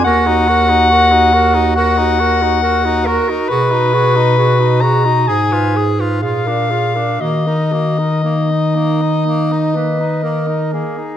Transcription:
<<
  \new Staff \with { instrumentName = "Soprano saxophone" } { \time 4/4 \key ees \minor \tempo 4 = 64 ges''2 ges''4. bes'8 | b'4. bes''8 aes''8 r8 f''4 | ees''2.~ ees''8 aes'8 | }
  \new Staff \with { instrumentName = "Clarinet" } { \time 4/4 \key ees \minor bes'16 ges'16 bes'16 ges'16 bes'16 ges'16 bes'16 ges'16 bes'16 ges'16 bes'16 ges'16 bes'16 ges'16 bes'16 ges'16 | gis'16 fis'16 gis'16 fis'16 gis'16 fis'16 gis'16 fis'16 aes'16 ces''16 aes'16 ces''16 aes'16 bes'16 aes'16 bes'16 | ges'16 bes'16 ges'16 bes'16 ees'4. ces''8 bes'4 | }
  \new Staff \with { instrumentName = "Tenor saxophone" } { \time 4/4 \key ees \minor ges'16 ees'16 ges'16 ees'16 ges'16 ees'16 ges'16 ees'16 ges'16 ees'16 ges'16 ees'16 ges'16 ees'16 ges'16 ees'16 | fis'16 dis'16 fis'16 dis'16 fis'16 dis'16 fis'16 dis'16 aes'16 f'16 aes'16 f'16 f'16 d'16 f'16 d'16 | bes16 ees'16 bes16 ees'16 bes16 ees'16 bes16 ees'16 bes16 ees'16 bes16 ees'16 bes16 ees'16 bes16 ees'16 | }
  \new Staff \with { instrumentName = "Bass clarinet" } { \clef bass \time 4/4 \key ees \minor ees,2.~ ees,8 r8 | b,2 aes,4 bes,4 | ees2.~ ees8 r8 | }
>>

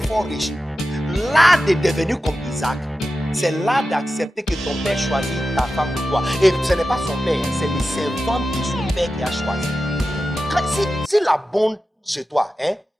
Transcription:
<<
  \new Staff \with { instrumentName = "Lead electric guitar" } { \time 6/8 \key c \lydian \tempo 4. = 54 r2. | r2. | r8 g''4. d''8 c''8 | d''8 c''8 c''2 |
r8 f''4. d''8 c''8 | }
  \new Staff \with { instrumentName = "Clean electric guitar" } { \time 6/8 \key c \lydian <d a d' fis'>8 r8 <d a d' fis'>8 <d a d' fis'>8 <d a d' fis'>8 r8 | <d a d' fis'>8 r8 <d a d' fis'>8 <d a d' fis'>8 <d a d' fis'>8 r8 | <c g c' e'>8 <c g c' e'>8 <c g c' e'>8 <c g c' e'>8 <c g c' e'>8 <c g c' e'>8 | <g c' e'>8 <c g c' e'>8 <c g c' e'>8 <c g c' e'>8 <c g c' e'>8 <c g c' e'>8 |
<d fis a d'>8 <d fis a d'>8 <d fis a d'>8 <d fis a d'>8 <d fis a d'>8 <d fis a d'>8 | }
  \new Staff \with { instrumentName = "Picked electric bass" } { \clef bass \time 6/8 \key c \lydian d,8 d,8 d,8 a,,8 d,4 | d,8 d,8 d,8 r4. | c,8 c,8 c,8 c,8 c,4 | c,8 c,8 e,8 g,8 c,8 cis,8 |
d,8 d,8 d,8 d,8 d,4 | }
  \new DrumStaff \with { instrumentName = "Drums" } \drummode { \time 6/8 <hh bd>8 hh8 hh8 <hh bd sn>8 hh8 hh8 | <hh bd>8 hh8 hh8 r4. | <cymc bd>8 hh8 hh8 <hh bd sn>8 hh8 hh8 | <hh bd>8 hh8 hh8 <hh bd sn>8 hh8 hh8 |
<hh bd>8 hh8 hh8 <hh bd sn>8 hh8 hh8 | }
>>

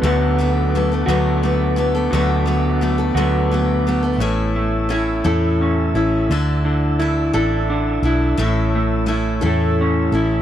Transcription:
<<
  \new Staff \with { instrumentName = "Tonewheel organ" } { \time 6/8 \key d \major \tempo 4. = 57 << { <fis'' a'' d'''>2.~ | <fis'' a'' d'''>2. | <e'' a'' e'''>2.~ | <e'' a'' e'''>2.~ |
<e'' a'' e'''>2. | } \\ { b'2.~ | b'2. | cis''2. | d''2. |
cis''2. | } >> }
  \new Staff \with { instrumentName = "Clean electric guitar" } { \time 6/8 \key d \major <d fis a b fis'>4. <d fis a b fis'>4. | <d fis a b fis'>4. <d fis a b fis'>4. | a,8 a8 e'8 a'8 cis'8 e'8 | d8 d8 e'8 a'8 d'8 e'8 |
a,8 a8 e'8 a'8 cis'8 e'8 | }
  \new Staff \with { instrumentName = "Steel-string acoustic guitar" } { \time 6/8 \key d \major <d fis a b a'>8 <fis a b a'>8 <fis a b a'>16 <a b a'>16 <d fis a b a'>8 <fis a b a'>8 <fis a b a'>16 <a b a'>16 | <d fis a b a'>8 <fis a b a'>8 <fis a b a'>16 <a b a'>16 <d fis a b a'>8 <fis a b a'>8 <fis a b a'>16 <a b a'>16 | <a, a cis' e' a'>4 <a cis' e' a'>8 <a, a cis' e' a'>4 <cis' e' a'>8 | <d d' e' a'>4 <d d' e' a'>8 <d d' e' a'>4 <d' e' a'>8 |
<a, a cis' e' a'>4 <a cis' e' a'>8 <a, a cis' e' a'>4 <cis' e' a'>8 | }
  \new Staff \with { instrumentName = "Fingered electric bass" } { \clef bass \time 6/8 \key d \major d,4. d,4. | d,4. d,4. | a,,4. e,4 a,,8 | d,4. a,,4 b,,8 |
a,,4. e,4 a,,8 | }
>>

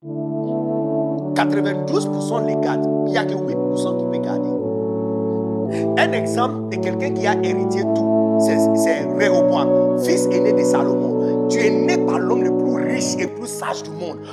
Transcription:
<<
  \new Staff \with { instrumentName = "French horn" } { \time 12/8 \key d \major \tempo 4. = 55 e'4. d'4. fis'4. b'4. | a'4. g'4 r8 fis'4. e'4. | cis''4. b'4. a'4. fis'4 r8 | }
  \new Staff \with { instrumentName = "French horn" } { \time 12/8 \key d \major d'8 b8 cis'8 d'2. d'8 e'8 d'8 | cis'4. e'2~ e'8 r8 cis'4. | d'4. d'4. d'4. d'4. | }
  \new Staff \with { instrumentName = "French horn" } { \clef bass \time 12/8 \key d \major a4. fis8 fis8 g8 a8 a8 fis2 | fis4. e4 r8 fis8 fis8 g8 a4. | fis4. fis4. fis4. fis4. | }
  \new Staff \with { instrumentName = "French horn" } { \clef bass \time 12/8 \key d \major d1~ d8 b,4. | a,1. | b,1. | }
>>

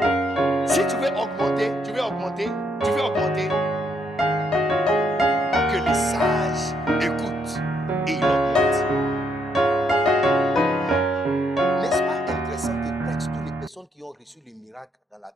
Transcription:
<<
  \new Staff \with { instrumentName = "Grand piano" } { \time 4/4 \key ees \minor \tempo 4 = 88 <bes' f''>8 <f' des''>8 <ges' ees''>4 <f' des''>4. r8 | <aes' des''>8 <ges' ees''>8 <aes' des''>4 <aes' f''>8 <ges' ees''>16 <f' des''>16 <aes' ees''>8 <aes' f''>8 | <bes' ges''>8 <aes' f''>8 <ges' ees''>4 <ees' bes'>4. r8 | <f' des''>8 <ges' ees''>4. <f' des''>8 <aes' f''>16 <ges' ees''>16 <f' des''>8 <ees' ces''>8 |
<des' bes'>4 <f' des''>8 <ges' ees''>2 r8 | }
  \new Staff \with { instrumentName = "Grand piano" } { \clef bass \time 4/4 \key ees \minor ges,8 des8 ges4 des4 f8 bes8 | aes,8 ees8 aes4 ees4 aes8 des'8 | ees,8 bes,8 ees4 bes,4 ees8 ges8 | des,8 aes,8 des4 aes,4 des8 f8 |
ges,8 des8 ges4 ees,8 bes,8 ees4 | }
>>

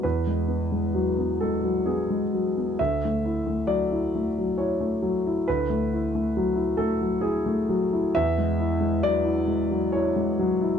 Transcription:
<<
  \new Staff \with { instrumentName = "Grand piano" } { \time 3/4 \key e \mixolydian \tempo 4 = 67 b'4. a'8 gis'4 | e''4 d''4 cis''4 | b'4. a'8 gis'4 | e''4 d''4 cis''4 | }
  \new Staff \with { instrumentName = "Grand piano" } { \time 3/4 \key e \mixolydian <e, b>16 gis16 b16 gis16 fis16 b16 gis16 fis16 b16 gis16 fis16 b16 | d,16 a16 e'16 a16 fis16 e'16 a16 fis16 e'16 a16 fis16 e'16 | d,16 a16 e'16 a16 fis16 e'16 a16 fis16 e'16 a16 fis16 e'16 | e,16 gis16 e'16 gis16 fis16 e'16 gis16 fis16 e'16 gis16 fis16 e'16 | }
>>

